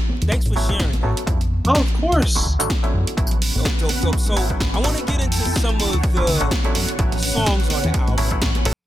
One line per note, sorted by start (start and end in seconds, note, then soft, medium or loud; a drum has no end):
0.08 tambourine medium
0.08 high conga medium
0.22 0.30 E2 medium
0.22 closed hi-hat soft
0.22 tambourine soft
0.32 0.43 A2 soft
0.32 kick loud
0.32 closed hi-hat medium
0.32 tambourine soft
0.45 0.54 A2 medium
0.45 closed hi-hat soft
0.45 high conga medium
0.56 0.75 A1 loud
0.56 0.67 F#3 loud
0.56 0.68 A3 medium
0.56 0.68 B3 medium
0.56 0.68 C#4 medium
0.56 0.68 E4 loud
0.56 tambourine medium
0.69 0.88 F#3 medium
0.69 0.88 A3 medium
0.69 0.88 B3 medium
0.69 0.89 C#4 medium
0.69 0.89 E4 medium
0.69 kick medium
0.69 closed hi-hat soft
0.69 tambourine soft
0.80 0.90 A1 loud
0.80 kick loud
0.80 snare loud
0.80 closed hi-hat medium
0.93 closed hi-hat soft
0.93 high conga loud
1.03 1.14 A1 loud
1.03 1.23 F#3 medium
1.03 1.24 A3 medium
1.03 1.24 B3 medium
1.03 1.24 C#4 medium
1.03 1.24 A4 loud
1.03 tambourine medium
1.17 closed hi-hat soft
1.17 tambourine soft
1.27 1.60 F2 loud
1.27 1.41 F3 medium
1.27 1.41 G3 medium
1.27 1.41 A3 medium
1.27 1.41 C4 medium
1.27 1.41 E4 medium
1.27 kick loud
1.27 closed hi-hat medium
1.27 tambourine soft
1.27 high conga medium
1.41 closed hi-hat soft
1.51 tambourine medium
1.65 1.73 F2 medium
1.65 closed hi-hat soft
1.65 tambourine soft
1.65 high conga medium
1.75 kick loud
1.75 snare loud
1.75 closed hi-hat medium
1.89 closed hi-hat soft
1.99 2.10 D2 soft
1.99 tambourine medium
1.99 high conga medium
2.12 2.20 D2 medium
2.12 closed hi-hat soft
2.12 tambourine soft
2.22 kick loud
2.22 closed hi-hat medium
2.35 2.44 D1 medium
2.35 2.47 D3 medium
2.35 2.47 F#3 medium
2.35 2.47 A3 medium
2.35 2.47 C#4 medium
2.35 2.47 E4 loud
2.35 closed hi-hat soft
2.35 high conga medium
2.46 2.57 D2 medium
2.46 tambourine medium
2.59 2.68 A1 medium
2.59 2.70 D3 medium
2.59 2.71 F#3 medium
2.59 2.71 A3 medium
2.59 2.71 C#4 medium
2.59 2.71 F#4 medium
2.59 closed hi-hat soft
2.59 tambourine medium
2.70 kick loud
2.70 snare loud
2.70 closed hi-hat medium
2.83 3.15 D3 medium
2.83 3.15 F#3 medium
2.83 3.15 A3 medium
2.83 3.15 C#4 medium
2.83 3.16 E4 loud
2.83 closed hi-hat soft
2.83 high conga loud
2.94 3.05 F#2 loud
2.94 tambourine medium
3.07 closed hi-hat soft
3.07 tambourine soft
3.17 3.50 A1 loud
3.17 3.38 F#3 medium
3.17 3.38 A3 medium
3.17 3.38 B3 medium
3.17 3.38 C#4 medium
3.17 5.07 C#4 medium
3.17 3.38 E4 medium
3.17 5.07 B4 medium
3.17 5.06 F#5 medium
3.17 kick loud
3.17 closed hi-hat medium
3.17 tambourine soft
3.17 high conga medium
3.31 closed hi-hat soft
3.31 low conga medium
3.42 open hi-hat loud
3.42 tambourine medium
3.55 3.63 A1 medium
3.55 tambourine medium
3.55 high conga medium
3.65 kick loud
3.65 snare loud
3.65 closed hi-hat medium
3.79 closed hi-hat soft
3.89 open hi-hat loud
3.89 tambourine medium
3.89 high conga medium
4.03 4.11 E2 medium
4.03 closed hi-hat soft
4.03 tambourine soft
4.13 4.24 A2 soft
4.13 kick loud
4.13 closed hi-hat medium
4.13 tambourine soft
4.26 4.35 A2 medium
4.26 closed hi-hat soft
4.26 high conga medium
4.36 4.56 A1 loud
4.36 4.48 F#3 loud
4.36 4.48 A3 medium
4.36 4.48 B3 medium
4.36 4.48 C#4 medium
4.36 4.49 E4 loud
4.36 open hi-hat loud
4.50 4.69 F#3 medium
4.50 4.69 A3 medium
4.50 4.69 B3 medium
4.50 4.70 C#4 medium
4.50 4.70 E4 medium
4.50 kick medium
4.50 closed hi-hat soft
4.50 tambourine soft
4.60 4.71 A1 loud
4.60 kick loud
4.60 snare loud
4.60 closed hi-hat medium
4.74 closed hi-hat soft
4.74 high conga medium
4.84 4.95 A1 loud
4.84 5.04 F#3 medium
4.84 5.05 A3 medium
4.84 5.05 B3 medium
4.84 5.05 C#4 medium
4.84 5.05 A4 loud
4.84 open hi-hat loud
4.84 tambourine medium
4.98 closed hi-hat medium
4.98 tambourine medium
5.08 5.41 F2 medium
5.08 5.22 F3 medium
5.08 5.22 G3 medium
5.08 5.22 A3 medium
5.08 5.22 C4 medium
5.08 5.22 E4 medium
5.08 5.79 E4 medium
5.08 5.79 A4 medium
5.08 5.79 G5 medium
5.08 kick loud
5.08 closed hi-hat medium
5.08 tambourine soft
5.08 high conga medium
5.22 closed hi-hat medium
5.22 low conga medium
5.32 open hi-hat medium
5.32 tambourine medium
5.45 5.54 F2 medium
5.45 closed hi-hat soft
5.45 tambourine soft
5.45 high conga medium
5.56 kick loud
5.56 snare loud
5.56 closed hi-hat medium
5.69 closed hi-hat soft
5.79 5.91 D2 soft
5.79 6.98 D3 medium
5.79 6.98 C#5 medium
5.79 8.73 F#5 medium
5.79 open hi-hat medium
5.79 tambourine medium
5.79 high conga medium
5.93 6.02 D2 medium
5.93 closed hi-hat soft
5.93 tambourine medium
6.03 kick loud
6.03 closed hi-hat medium
6.17 6.25 D1 loud
6.17 6.28 D3 medium
6.17 6.28 F#3 medium
6.17 6.28 A3 medium
6.17 6.28 C#4 medium
6.17 6.28 E4 loud
6.17 closed hi-hat soft
6.17 high conga medium
6.27 6.38 D2 medium
6.27 open hi-hat loud
6.27 tambourine medium
6.40 6.49 A1 medium
6.40 6.51 D3 medium
6.40 6.52 F#3 medium
6.40 6.52 A3 medium
6.40 6.52 C#4 medium
6.40 6.52 F#4 medium
6.40 closed hi-hat soft
6.40 tambourine medium
6.51 kick loud
6.51 snare loud
6.51 closed hi-hat medium
6.64 6.96 D3 medium
6.64 6.96 F#3 medium
6.64 6.97 A3 medium
6.64 6.97 C#4 medium
6.64 6.97 E4 loud
6.64 closed hi-hat soft
6.64 high conga medium
6.75 6.86 F#2 loud
6.75 open hi-hat loud
6.75 tambourine medium
6.88 closed hi-hat medium
6.88 tambourine soft
6.99 7.32 A1 medium
6.99 7.19 F#3 medium
6.99 7.19 A3 medium
6.99 7.19 B3 medium
6.99 8.73 C#4 medium
6.99 7.19 C#4 medium
6.99 7.20 E4 medium
6.99 8.73 B4 medium
6.99 kick loud
6.99 closed hi-hat medium
6.99 tambourine soft
6.99 high conga medium
7.12 closed hi-hat medium
7.12 low conga medium
7.23 open hi-hat medium
7.23 tambourine medium
7.36 7.45 A1 medium
7.36 tambourine soft
7.36 high conga medium
7.45 kick loud
7.45 snare loud
7.45 closed hi-hat medium
7.45 tambourine soft
7.60 closed hi-hat soft
7.70 open hi-hat loud
7.70 tambourine medium
7.70 high conga medium
7.84 7.92 E2 medium
7.84 closed hi-hat soft
7.84 tambourine soft
7.94 8.05 A2 soft
7.94 kick loud
7.94 closed hi-hat medium
8.08 8.16 A2 medium
8.08 closed hi-hat soft
8.08 high conga medium
8.18 8.38 A1 loud
8.18 8.29 F#3 loud
8.18 8.29 A3 medium
8.18 8.29 B3 medium
8.18 8.30 C#4 medium
8.18 8.30 E4 loud
8.18 open hi-hat loud
8.18 tambourine loud
8.31 8.50 F#3 medium
8.31 8.50 A3 medium
8.31 8.51 B3 medium
8.31 8.51 C#4 medium
8.31 8.51 E4 medium
8.31 kick medium
8.31 closed hi-hat soft
8.31 tambourine medium
8.42 8.52 A1 loud
8.42 kick loud
8.42 snare loud
8.42 closed hi-hat medium
8.55 closed hi-hat soft
8.55 high conga medium
8.65 8.73 A1 loud
8.65 8.73 F#3 medium
8.65 8.73 A3 medium
8.65 8.73 B3 medium
8.65 8.73 C#4 medium
8.65 8.73 A4 loud
8.65 open hi-hat loud
8.65 tambourine medium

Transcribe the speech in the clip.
thanks for sharing that. Oh, of course. Dope, dope, dope. So I want to get into some of the songs on the album.